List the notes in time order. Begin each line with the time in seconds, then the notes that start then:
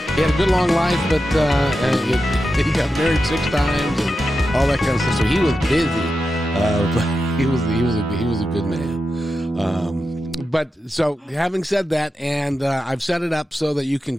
0.08 F#1 E3 A3 C#4 E4 B4, ride
0.18 C#5
0.28 C#5, kick, ride
0.39 A1 B4
0.48 kick, ride
0.58 D#5
0.69 C#2 C#5, snare, ride
0.90 E3 A3 C#4 E4 B4, snare, ride
1.00 F#2 G#4
1.10 E3 A3 C#4 E4 B4, kick, snare, ride
1.31 A2 F#4, kick, snare, ride
1.50 G#1 E3 G#3 B3 E4 B4, kick, ride
1.72 D#5, snare, ride
1.82 G#2
1.93 D#5, snare, ride
2.03 B4
2.13 B1 E3 G#3 B3 E4 F#5, kick, ride
2.24 E5
2.33 kick, ride
2.45 G#1 D#5
2.54 C#5, kick, ride
2.74 B1 B4, snare, ride
2.85 G#4
2.95 E3 G#3 B3 E4, ride
3.06 G#1 B4
3.15 E3 G#3 B3 E4, kick, ride
3.26 G#4
3.37 F#1, ride
3.47 B4
3.57 E1 E3 G#3 B3 E4 C#5, kick, ride
3.68 D#5
3.79 ride
3.88 B1 C#5
3.98 B4, snare, ride
4.08 D#5
4.18 C#2 E3 G#3 B3 E4 B4, ride
4.27 D#5
4.38 D#5, kick, snare, ride
4.48 E1 B4
4.60 kick, snare, ride
4.69 D#5
4.79 G#1 C#5, snare
5.00 E3 G#3 B3 E4 B4
5.08 C#2 G#4, high tom
5.20 E3 G#3 B3 E4 B4, kick, mid tom
5.36 mid tom
5.41 E2 F#4
5.50 floor tom
5.61 E2 E3 B3 E4, kick, snare, china
5.65 G#4
5.69 B4 E5